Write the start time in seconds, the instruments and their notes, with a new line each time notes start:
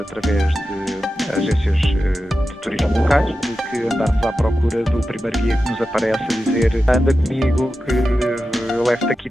0.08 closed hi-hat
0.23 sub bass D2, synth stab G3 C4 D4 G4, synth pluck F5, snare, clap, closed hi-hat
0.40 synth pluck G5
0.56 synth pluck A5, closed hi-hat
0.87 snare, closed hi-hat
1.03 synth pluck G5, cross-stick
1.19 snare, clap, closed hi-hat
1.35 synth stab G3 C4 D4 G4, closed hi-hat
1.51 sub bass D2, kick, closed hi-hat
1.83 sub bass G1, synth stab G3 C4 D4 G4, kick, closed hi-hat
2.15 closed hi-hat
2.31 sub bass G1, synth stab G3 C4 D4 G4, synth pluck D5, kick
2.47 closed hi-hat
2.63 closed hi-hat
2.79 sub bass D2, synth stab G3 C4 D4 G4, synth pluck F5, kick, snare, clap, closed hi-hat
2.95 synth pluck G5
3.11 synth pluck A5, kick, closed hi-hat
3.43 snare, clap, closed hi-hat
3.59 synth pluck G5, cross-stick
3.75 closed hi-hat
3.90 synth stab G3 C4 D4 G4, synth pluck F5, closed hi-hat
4.06 sub bass G1, kick, closed hi-hat
4.23 synth pluck G5
4.38 sub bass D2, synth stab A3 C4 D4 F4, kick, closed hi-hat
4.70 closed hi-hat
4.86 sub bass D2, synth stab A3 C4 D4 F4, synth pluck D5, kick
5.03 closed hi-hat
5.19 closed hi-hat
5.34 sub bass A1, synth stab A3 C4 D4 F4, synth pluck F5, snare, clap, closed hi-hat
5.50 synth pluck G5
5.66 synth pluck A5, closed hi-hat
5.98 snare, closed hi-hat
6.14 synth pluck G5, cross-stick
6.30 snare, clap, closed hi-hat
6.46 synth stab A3 C4 D4 F4, closed hi-hat
6.62 sub bass A1, kick, closed hi-hat
6.94 sub bass D2, synth stab A3 C4 D4 F4, closed hi-hat
7.10 closed hi-hat
7.26 closed hi-hat
7.41 sub bass D2, synth stab A3 C4 D4 F4, synth pluck D5
7.58 closed hi-hat
7.74 closed hi-hat
7.89 sub bass A1, synth stab A3 C4 D4 F4, synth pluck F5, closed hi-hat
8.05 synth pluck D5
8.21 synth pluck D5, closed hi-hat
8.38 closed hi-hat
8.53 snare, clap, closed hi-hat
8.69 synth pluck F5
8.85 snare, closed hi-hat
9.01 synth stab A3 C4 D4 F4, synth pluck F5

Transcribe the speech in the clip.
através de agências de turismo locais do que andarmos à procura do primeiro guia que nos aparece a dizer anda comigo que eu levo-te aqui